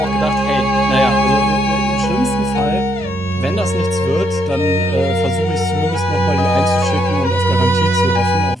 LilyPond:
<<
  \new Staff \with { instrumentName = "Violin" } { \time 6/8 \key fis \major \tempo 4. = 42 gis''2~ gis''8 fis''8 | cis''4. dis''8 eis''8 fis''8 | gis''4. b''4 gis''8 | }
  \new Staff \with { instrumentName = "Viola" } { \time 6/8 \key fis \major cis''2~ cis''16 r8. | r4. ais'4. | b'8 dis''8 cis''8 b'4. | }
  \new Staff \with { instrumentName = "Violin" } { \time 6/8 \key fis \major gis'4. cis''8 b'8 ais'8 | r8 ais'4. ais'4 | b'8 b'4. b'4 | }
  \new Staff \with { instrumentName = "Cello" } { \clef bass \time 6/8 \key fis \major cis,2. | fis,4. fis,4. | fis,4. fis,4. | }
>>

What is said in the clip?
auch gedacht, hey, naja, also äh, äh, im schlimmsten Fall, wenn das nichts wird, dann äh, versuche ich zumindest noch mal die einzuschicken und auf Garantie zu hoffen, auch